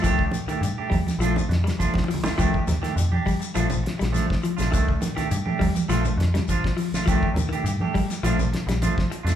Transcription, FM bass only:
X:1
M:4/4
L:1/16
Q:1/4=102
K:Cdor
V:1 name="FM bass" clef=bass
C,,2 z C,, G,, z E,, z B,,,2 F,,2 z3 B,,, | C,, z E,, z F,,2 z2 B,,, B,,, z B,,,2 z2 B,,, | C,,2 z C,, G,, z E,, z B,,,2 F,,2 z3 B,,, | C,, z E,, z G,,2 z2 B,,, B,,, z B,,,2 z2 F,, |]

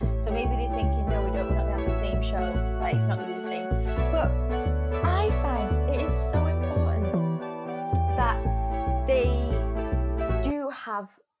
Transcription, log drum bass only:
X:1
M:4/4
L:1/16
Q:"Swing 16ths" 1/4=114
K:Amix
V:1 name="Log drum bass" clef=bass
A,,,3 B,,,3 C,,2 A,,,3 B,,,3 A,,,2 | A,,,3 A,,,3 A,,2 z4 A,,,2 B,,,2 | B,,,3 D,,3 E,,2 B,,,3 D,,3 B,,,2 | E,,3 E,,3 E,2 z4 E,,2 A,,,2 |
A,,,3 B,,,3 C,,2 A,,,3 B,,,3 A,,,2 |]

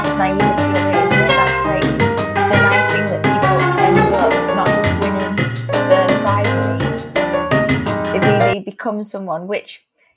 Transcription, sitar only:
X:1
M:4/4
L:1/8
Q:1/4=169
K:Eb
V:1 name="Sitar"
z4 z G =B c- | c z4 G B _c- | _c z2 _G F =G A z | z8 |
z8 | z8 |]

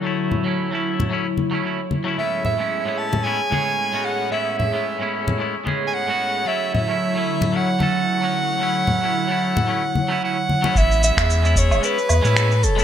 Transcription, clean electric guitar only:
X:1
M:4/4
L:1/16
Q:"Swing 16ths" 1/4=112
K:A
V:1 name="Clean electric guitar"
[F,A,CE]3 [F,A,CE]2 [F,A,CE]3 [F,A,CE] z2 [F,A,CE] [F,A,CE] z2 [F,A,CE] | [A,,G,B,CE]3 [A,,G,B,CE]2 [A,,G,B,CE]3 [A,,G,B,CE] z [A,,G,B,CG]3 [A,,G,B,CF]3 | [A,,G,B,CE]3 [A,,G,B,CE]2 [A,,G,B,CE]3 [A,,G,B,CE] z [A,,G,B,CG]3 [A,,G,B,CF]3 | [F,A,CE]3 [F,A,CE]2 [F,A,CE]3 [F,A,CE] z [F,A,CA]3 [F,A,CF]3 |
[F,A,CE]3 [F,A,CE]2 [F,A,CE]3 [F,A,CE] z2 [F,A,CE] [F,A,CE] z2 [F,A,CE] | [G,B,CE]3 [G,B,CE]2 [G,B,CE]3 [G,B,CE] z2 [G,B,CE] [G,B,CE] z2 [G,B,CE] |]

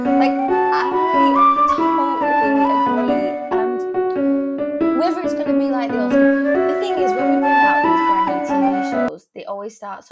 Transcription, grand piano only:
X:1
M:7/4
L:1/8
Q:1/4=139
K:Bm
V:1 name="Grand piano"
C2 F2 F C2 D E2 D C2 B, | D2 F2 F C2 D E2 D C2 B, | C2 F2 F C2 D E2 D C2 B, |]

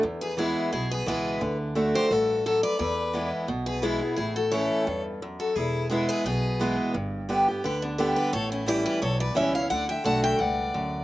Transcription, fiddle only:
X:1
M:4/4
L:1/16
Q:1/4=174
K:Edor
V:1 name="Fiddle"
z2 ^G2 E4 E2 G2 G4 | z6 G2 F4 F2 B2 | B6 z4 ^G2 E4 | E2 F2 A6 z4 F2 |
E4 E2 ^G2 G6 z2 | z8 G2 B,2 D2 G2 | A2 C2 E2 G2 A2 B2 c2 c2 | d2 e2 f2 e2 d6- d z |]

